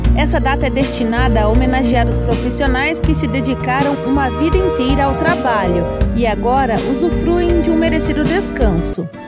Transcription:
<<
  \new Staff \with { instrumentName = "Tine electric piano" } { \time 4/4 \key bes \major \tempo 4 = 81 << { r1 | r2 r8 g''16 f''16 ees''16 d''16 c''8 | r1 | } \\ { bes8 bes'8 d''8 bes'8 d''8 bes'8 f'8 bes'8 | ees8 g'8 bes'8 g'8 bes'8 g'8 bes8 g'8 | g8 g'8 bes'8 g'8 d''8 g'8 d'8 g'8 | } >> }
  \new Staff \with { instrumentName = "String section" } { \time 4/4 \key bes \major <f bes d'>1 | <ees ees' g' bes'>1 | <bes d' g'>1 | }
  \new Staff \with { instrumentName = "Fingered electric bass" } { \clef bass \time 4/4 \key bes \major bes,,4. bes,,4 bes,,4 d,8 | ees,4. ees,4 ees,4 f,,8 | g,,4. g,,4 g,,4 g,,8 | }
  \new DrumStaff \with { instrumentName = "Drums" } \drummode { \time 4/4 <bd tomfh>8. tomfh16 sn8 tomfh8 <bd tomfh>8. tomfh16 sn8 bd8 | <bd tomfh>8. tomfh16 sn4 <bd tomfh>8 bd16 tomfh16 sn8 tomfh8 | <bd tomfh>8. tomfh16 sn8 tomfh8 <bd tomfh>8. tomfh16 sn8 bd8 | }
>>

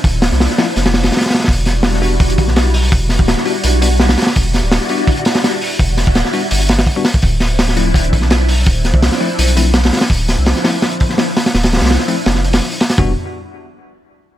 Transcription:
<<
  \new Staff \with { instrumentName = "String machine" } { \time 4/4 \key e \phrygian \tempo 4 = 167 <f c' d' e'>2. r4 | <g d' e' fis'>2. r4 | <g d' e' fis'>2. r4 | <g d' e' fis'>2. r4 |
<g d' e' fis'>2. r4 | <f c' d' e'>2. r4 | <f c' d' e'>2. r4 | <f c' d' e'>2. r4 |
<f c' d' e'>2. r4 | r1 | }
  \new Staff \with { instrumentName = "Tine electric piano" } { \time 4/4 \key e \phrygian r4. <f a c' e'>16 r2 r16 | r4. <g b d' fis'>16 r2 r16 | r4. <g b d' fis'>16 r8. <g b d' fis'>16 r4 r16 | r4. <g b d' fis'>16 r2 r16 |
r4. <g b d' fis'>16 r4. <g b d' fis'>16 r8 | r4. <f a c' e'>16 r2 r16 | r4. <f a c' e'>16 r8. <f a c' e'>16 r4 r16 | r4. <f a c' e'>16 r2 r16 |
r4. <f a c' e'>16 r2 r16 | <g b d' fis'>8 r2. r8 | }
  \new Staff \with { instrumentName = "Sub bass" } { \clef bass \time 4/4 \key e \phrygian d,,8. c,8 r8. f,,4 r4 | e,,2~ e,,8 b,,4. | e,,8. d,,8 r8. b,,4. r8 | e,,8. d,,8 r2 r8. |
e,,8. d,,8 r8. g,,4 r4 | d,,2~ d,,8 b,,4. | d,,8. c,8 r8. b,,4. r8 | d,,8. c,8 r2 r8. |
d,,8. c,8 r8. f,,4 r4 | e,,8 r2. r8 | }
  \new DrumStaff \with { instrumentName = "Drums" } \drummode { \time 4/4 <hho bd>8 <hho sn>16 sn16 <hho sn>16 sn16 <hho sn>8 <hho sn>16 <hho sn>16 <hho sn>16 <hho sn>16 <hho sn>32 <hho sn>32 <hho sn>32 <hho sn>32 <hho sn>32 <hho sn>32 <hho sn>32 <hho sn>32 | <hho bd>8 <hho sn>8 <hho sn>16 sn16 hho8 <hho bd>16 hh16 <hho bd>16 sn16 <hho sn>8 hho8 | <hho bd>8 <hho sn>16 bd16 <hho sn>16 sn16 hho8 hho8 hho8 <hho sn>16 <hho sn>16 <hho sn>32 <hho sn>32 <hho sn>16 | <hho bd>8 <hho sn>8 <hho sn>16 sn16 hho8 <hho bd>16 hh16 <hho sn>16 <hho sn>16 <hho sn>8 hho8 |
<hho bd>8 <hho sn>16 bd16 <hho sn>16 sn16 hho8 hho8 <hho sn>16 <hho sn>16 <hho bd>8 <hho sn>16 bd16 | <hho bd>8 <hho sn>8 <hho sn>16 sn16 hho8 <hho bd>16 hh16 <hho bd>16 sn16 <hho sn>8 hho8 | <hho bd>8 <hho sn>16 bd16 <hho sn>16 sn16 hho8 hho8 hho8 <hho sn>16 <hho sn>16 <hho sn>32 <hho sn>32 <hho sn>16 | <hho bd>8 <hho sn>8 <hho sn>16 sn16 <hho sn>8 <hho sn>16 hh16 <hho bd>16 sn16 <hho sn>8 <hho sn>16 <hho sn>16 |
<hho sn>16 <hho sn>16 <hho sn>32 <hho sn>32 <hho sn>32 <hho sn>32 <hho sn>16 sn16 hho8 <hho sn>16 sn16 hho16 <hho sn>16 sn16 hho16 <hho sn>16 <hho sn>16 | <bd tomfh>4 r4 r4 r4 | }
>>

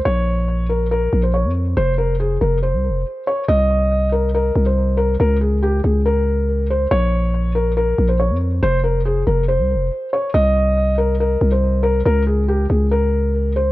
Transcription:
<<
  \new Staff \with { instrumentName = "Felt piano" } { \time 4/4 \key f \minor \tempo 4 = 140 des''4. bes'8 bes'8. c''16 des''8 r8 | c''8 bes'8 aes'8 bes'8 c''4. des''8 | ees''4. bes'8 bes'8. c''8. bes'8 | bes'8 aes'8 g'8 aes'8 bes'4. c''8 |
des''4. bes'8 bes'8. c''16 des''8 r8 | c''8 bes'8 aes'8 bes'8 c''4. des''8 | ees''4. bes'8 bes'8. c''8. bes'8 | bes'8 aes'8 g'8 aes'8 bes'4. c''8 | }
  \new Staff \with { instrumentName = "808-style bass" } { \clef bass \time 4/4 \key f \minor bes,,2~ bes,,8 bes,,8. f,8. | f,,4. f,,8. c,16. f,,16. r4 | c,2~ c,8 c,4. | des,4. des,2~ des,8 |
bes,,2~ bes,,8 bes,,8. f,8. | f,,4. f,,8. c,16. f,,16. r4 | c,2~ c,8 c,4. | des,4. des,2~ des,8 | }
>>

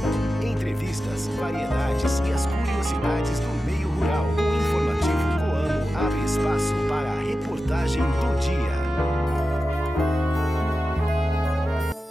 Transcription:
<<
  \new Staff \with { instrumentName = "Upright piano" } { \time 6/8 \key aes \major \tempo 4. = 60 << { r2 <aes' c''>16 f''16 <c'' ees''>16 <aes' c''>16~ | <aes' c''>16 r2 r8. | r2. | r2. |
r2. | r2. | } \\ { <c' ees' aes' ces'' c''>2. | <des' f' aes' des''>4. <d' f' aes' bes'>4. | <bes ees' aes' a' bes'>4. <bes ees' ges' g' bes'>4. | <c' ees' aes' c''>2. |
<des' f' aes' c'''>4. <d' f' aes' b'>4. | <ees' ges' aes' c''>2. | } >> }
  \new Staff \with { instrumentName = "Upright piano" } { \clef bass \time 6/8 \key aes \major aes,4. r4. | des4. bes,4. | ees4. ees4. | aes,4. r4. |
des4. d4. | ees4. r4. | }
  \new Staff \with { instrumentName = "Clean electric guitar" } { \time 6/8 \key aes \major r2. | r8 <c' aes'>16 <aes f'>16 <bes g'>16 <c' aes'>16 c''16 <d' bes'>4~ <d' bes'>16 | r2. | r2. |
r2. | r2. | }
  \new Staff \with { instrumentName = "Horn section" } { \time 6/8 \key aes \major << { r2. | r2. | r2. | r2 r8 bes'8~ |
bes'8 aes'8 f'4. f'8 | ges'4. aes'4 bes'8 | } \\ { r2. | r2. | r2. | r2 r8 f'8~ |
f'4 <aes ces'>4. r8 | c'4. c'4. | } >> }
  \new Staff \with { instrumentName = "Tenor saxophone" } { \time 6/8 \key aes \major r2. | r2. | r8 aes'4 f'8 ees'8 ees'8 | aes'2~ aes'8 r8 |
r2. | r2. | }
  \new Staff \with { instrumentName = "Tonewheel organ" } { \time 6/8 \key aes \major << { aes'2.~ | aes'2.~ | aes'4. g'4. | aes'2. |
c'''4. b''4. | c'''2. | } \\ { c'2. | des'4. d'4. | bes2. | c'2. |
f''4. f''4. | ges''2. | } >> }
  \new Staff \with { instrumentName = "Tonewheel organ" } { \clef bass \time 6/8 \key aes \major << { aes2. | aes4. bes4. | aes4. g4. | aes2. |
des''4. d''4. | ees''2. | } \\ { ees2. | f2. | ees4. ees4.~ | ees2. |
aes'4. aes'4. | aes'2. | } >> }
  \new Staff \with { instrumentName = "Fingered electric bass" } { \clef bass \time 6/8 \key aes \major aes,,2~ aes,,8 c,8 | des,4. bes,,4 d,8 | ees,4. ees,4 g,,8 | aes,,2~ aes,,8 c,8 |
des,4. d,4. | ees,4. ees,4. | }
>>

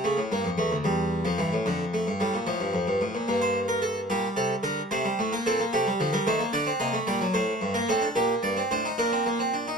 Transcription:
<<
  \new Staff \with { instrumentName = "Harpsichord" } { \time 12/8 \key g \minor \tempo 4. = 74 r1. | r16 c''8 bes'16 a'8 g'8 a'8 bes'8 c''8. bes'16 a'8 g'8. bes'16 c''8 | d''8 ees''8 d''8 c''8. bes'16 a'8 g'8 d''8 c''8 bes'4. | }
  \new Staff \with { instrumentName = "Harpsichord" } { \clef bass \time 12/8 \key g \minor << { a8 bes8 a8 g8. f16 e8 d8 a8 g8 f4. | bes4. g4. a16 g16 a16 bes16 c'16 bes16 a16 g16 f16 g16 a16 bes16 | d'16 c'16 bes16 a16 g16 fis16 a8. bes16 c'16 d'16 bes8. c'16 d'16 ees'16 d'16 c'16 bes16 c'16 d'16 ees'16 | } \\ { cis16 a,16 g,16 f,16 e,16 d,16 e,8. f,16 g,16 a,16 f,8. g,16 a,16 bes,16 a,16 g,16 f,16 g,16 a,16 bes,16 | g,4. bes,8 c8 d8 c8 a,8 bes,8 c8 d8 ees8 | d8 c8 bes,8 a,8 g,8 a,8 bes,8 g,8 a,8 bes,4. | } >> }
>>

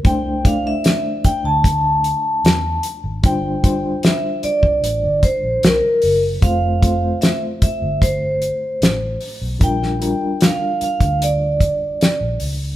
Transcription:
<<
  \new Staff \with { instrumentName = "Vibraphone" } { \time 4/4 \key c \mixolydian \tempo 4 = 75 g''8 f''16 e''8. g''16 a''4.~ a''16 r8 | g''4 e''8 d''4 c''8 bes'8. r16 | f''4 e''8 e''8 c''4. r8 | g''4 f''8 f''8 d''4. r8 | }
  \new Staff \with { instrumentName = "Reed electric piano" } { \time 4/4 \key c \mixolydian <a d' e' c''>8 <a d' e' d''>4. r2 | <g d' f' c''>8 <g d' f' c''>4. r2 | <a c' f' c''>8 <a c' f' c''>4. r2 | <g d' f' bes'>8 <g d' f' bes'>4. r2 | }
  \new Staff \with { instrumentName = "Fingered electric bass" } { \clef bass \time 4/4 \key c \mixolydian c,4 r8. d,4 r16 e,8 r16 aes,,16 | g,,4 r8. c,16 a,,16 g,,16 r16 bes,,16 c,16 r16 fis,,8 | f,,4 r8. g,,4 r16 a,,8 r16 b,,16 | bes,,8. r4 d,4 r8 bes,,16 des,8 | }
  \new DrumStaff \with { instrumentName = "Drums" } \drummode { \time 4/4 <hh bd>8 <hh bd>8 <hh sn>8 <hh bd>8 <hh bd>8 hh8 <hh sn>8 hh8 | <hh bd>8 <hh bd>8 <hh sn>8 hh16 bd16 hh8 <hh bd>8 <hh sn>8 hho8 | <hh bd>8 <hh bd>8 <hh sn>8 <hh bd>8 <hh bd>8 hh8 <hh sn>8 hho8 | <hh bd>16 sn16 hh8 <hh sn>8 hh16 <hh bd>16 hh8 <hh bd>8 <hh sn>8 hho8 | }
>>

